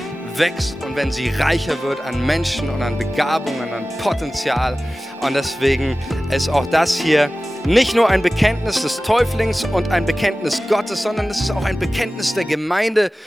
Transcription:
Already playing: F3 A3 C4 E4 G4 E5 G5 A5
0.37 E4, open hi-hat
0.58 kick
0.81 G4 A4, closed hi-hat
1.03 muted fingered electric bass stroke, kick
1.25 G1 E4, closed hi-hat
1.69 F4 C5, snare, closed hi-hat
1.92 G4, cross-stick
2.13 F#1 E4, closed hi-hat
2.54 G1 A#3 D4, closed hi-hat
2.58 G3 F4 D5
2.63 A4
3.01 F4, closed hi-hat
3.46 A#3 E5, snare, closed hi-hat
3.90 F4, open hi-hat
4.11 F5, kick
4.34 A4, muted fingered electric bass stroke, closed hi-hat
4.56 D2, kick
4.78 F4, closed hi-hat
5.22 G4, snare, closed hi-hat
5.45 A4, cross-stick
5.65 E1 F4, closed hi-hat
6.07 F3 C4 E4 E5, kick, closed hi-hat
6.11 F1 G4 G#4 A4
6.22 A4
6.54 D4, closed hi-hat
6.77 E4
6.99 A3 G4, snare, closed hi-hat
7.43 E4, open hi-hat
7.65 F4, kick
7.87 F4 A4, closed hi-hat
8.09 G4, muted fingered electric bass stroke, kick
8.31 A1 E4, closed hi-hat
8.75 G4 C5, snare, closed hi-hat
8.98 cross-stick
9.19 F#1 E4, closed hi-hat
9.60 G3 A#3 D4, closed hi-hat
9.64 G1 F4 D5
9.68 A4
10.07 F4, closed hi-hat
10.52 A#3 F5, snare, closed hi-hat
10.96 F4, closed hi-hat
11.01 E5
11.17 G5, kick
11.36 A#3 D4, closed hi-hat
11.40 C2 C3 E4 F4 C5 A#5
11.44 F4 G4
11.62 G1, kick
11.84 A#3, kick, closed hi-hat
12.28 F4

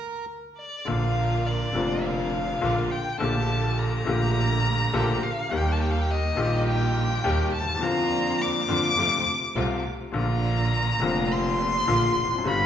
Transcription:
Already playing: A#4
0.58 D5
0.85 A#1 A#2 D3 F3 A#3 D4 F4 A#4 F5
0.89 F4
1.47 D5
1.72 F1 F2 D3 F3 A#3 D4 F4 A#4
1.77 F4
2.04 F5
2.61 A#1 A#2 D3 F3 A#3 D4 F4 A#4
2.91 G5
3.18 A#1 A#2 D3 A3 A#3 G4 A4 A5
3.22 G4
3.78 A#5
4.05 A#1 A#2 D3 A3 A#3 G4
4.09 G4
4.93 A#1 A#2 D3 A3 A#3 G4 A4
5.23 F5
5.50 D#2 D#3 G3 A#3 D#4 G4 G5
5.72 A5
5.81 G5
5.91 F5
6.01 G5
6.10 D#5
6.35 A#1 A#2 D#3 G3 A#3 D#4 G4
6.39 G4
6.68 G5
7.24 D#2 D#3 G3 A#3 D#4 G4
7.54 D#2 A5
7.60 D2
7.68 D#2
7.75 E2
7.80 F2 D3 F3 A#3 D4 F4 A#5
7.84 F4
8.42 D6
8.68 F2 D3 F3 A#3 D4 F4
8.97 F2 C3 F3 A3 C4 F4
9.55 C2 C3 F3 A3 C4 F4
10.12 A#1 A#2 D3 F3 A#3 D4 F4 A#5
10.99 F1 F2 D3 F3 A#3 D4 F4
11.32 C6
11.88 A#1 A#2 D3 F3 A#3 D4 F4
12.16 F1
12.24 E2
12.31 F2
12.38 F#2
12.44 G1 G2 D3 G3 B3 F4 G4 B5

